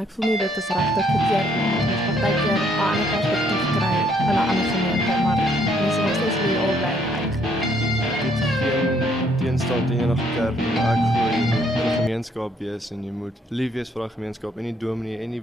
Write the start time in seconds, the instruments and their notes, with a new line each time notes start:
0.23 lead electric guitar F5
0.41 lead electric guitar D5
0.71 lead electric guitar A5
0.78 overdriven electric guitar D2 A2
0.89 muted overdriven electric guitar stroke
0.99 lead electric guitar G5
1.09 overdriven electric guitar D2 A2
1.19 overdriven electric guitar D#2 A#2 D#3
1.39 lead electric guitar F5
1.57 overdriven electric guitar D2 A2 D3
1.78 overdriven electric guitar D2 A2, lead electric guitar D5
1.87 overdriven electric guitar A#2 F3 A#3
2.07 overdriven electric guitar D2 A2
2.17 lead electric guitar C5
2.25 overdriven electric guitar D2 A2 D3
2.37 lead electric guitar D5
2.46 overdriven electric guitar D2 A2
2.55 overdriven electric guitar G#2 D#3 G#3, lead electric guitar D#5
2.94 overdriven electric guitar D2 A2 D3, lead electric guitar F5
3.14 lead electric guitar D#5, muted overdriven electric guitar stroke
3.24 overdriven electric guitar D#2 A#2 D#3
3.34 lead electric guitar F5
3.52 lead electric guitar D5
3.63 overdriven electric guitar D2 A2
3.71 overdriven electric guitar D2 A2
3.81 lead electric guitar A5
3.92 overdriven electric guitar D2 A2
4.03 muted overdriven electric guitar stroke
4.10 lead electric guitar G5
4.20 overdriven electric guitar D2 A2
4.32 overdriven electric guitar D#2 A#2 D#3
4.49 lead electric guitar F5
4.70 overdriven electric guitar D2 A2 D3
4.89 overdriven electric guitar D2 A2
4.99 overdriven electric guitar A#2 F3 A#3
5.07 lead electric guitar G5
5.19 overdriven electric guitar D2 A2
5.38 overdriven electric guitar D2 A2 D3
5.47 lead electric guitar F5
5.57 overdriven electric guitar D2 A2
5.67 overdriven electric guitar G#2 D#3 G#3, lead electric guitar D#5
6.07 overdriven electric guitar A2 E3 A3, lead electric guitar D5
6.26 overdriven electric guitar D2 A2 D3
6.46 overdriven electric guitar D#2 A#2 D#3
6.65 overdriven electric guitar F2 C3 F3
6.85 overdriven electric guitar D2 A2 D3
7.04 overdriven electric guitar D2 A2 D3
7.23 overdriven electric guitar D2 A2
7.43 overdriven electric guitar D2 A2 D3
7.63 overdriven electric guitar D2 A2, lead electric guitar F5
7.72 lead electric guitar F5
7.82 overdriven electric guitar D2 A2
8.01 overdriven electric guitar D2 A2 D3
8.19 overdriven electric guitar D2 A2, lead electric guitar D5
8.38 overdriven electric guitar D2 A2, lead electric guitar C5
8.61 overdriven electric guitar F2 C3 F3
8.82 overdriven electric guitar F2 C3
9.01 overdriven electric guitar F2 C3 F3
9.21 overdriven electric guitar F2 C3
9.41 overdriven electric guitar F2 C3
9.60 overdriven electric guitar F2 C3 F3
9.80 overdriven electric guitar F2 C3
9.99 overdriven electric guitar F2 C3
10.18 overdriven electric guitar D#2 A#2 D#3
10.37 overdriven electric guitar D#2 A#2
10.58 overdriven electric guitar D#2 A#2 D#3
10.77 overdriven electric guitar D#2 A#2, lead electric guitar G5
10.86 lead electric guitar G5
10.96 overdriven electric guitar D#2 A#2
11.14 overdriven electric guitar D#2 A#2 D#3
11.33 overdriven electric guitar D#2 A#2, lead electric guitar F5
11.53 overdriven electric guitar D#2 A#2, lead electric guitar D#5
11.75 overdriven electric guitar D#2 A#2 D#3
11.95 overdriven electric guitar D#2 A#2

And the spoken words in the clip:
Ek voel nie dit is regtig verkeerd nie omdat mense partykeer 'n ander perspektief kry in 'n ander gemeente, maar mens nog steeds lojaal bly in jou eie gemeente. Ek het geen teenstand teen enige kerk nie, maar ek glo jy moet in 'n gemeenskap wees en jy moet lief wees vir daai gemeenskap en nie dominee en nie